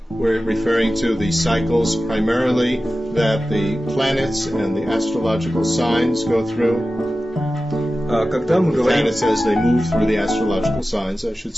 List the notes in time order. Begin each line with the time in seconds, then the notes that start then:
0.10 A2
0.47 A3 C#4 E4
0.83 A3 C#4 E4
1.17 E2
1.51 A3 C#4 E4
1.84 A3 C#4 E4
2.17 A2
2.50 A3 D4 F#4
2.85 A3 D4 F#4
3.17 D3
3.52 A3 D4 F#4
3.86 A3 D4 F#4
4.19 A2
4.53 A3 C#4 E4
4.87 A3 C#4 E4
5.21 E2
5.55 A3 C#4 E4
5.90 A3 C#4 E4
6.26 A2
6.61 A3 D4 F#4
6.98 A3 D4 F#4
7.36 D3
7.72 A3 D4 F#4
8.11 A3 D4 F#4
8.48 A2 A4
8.85 A3 C#4 E4 C#5
9.22 A3 C#4 E4 A5
9.39 G#5
9.56 E2 F#5
9.92 A3 C#4 E4 E5
10.28 A3 C#4 E4 F#5
10.63 C#2 E5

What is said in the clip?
we're referring to the cycles primarily that the planets and the astrological signs go through. А Когда мы The говорим, planets as they move through the astrological signs, I should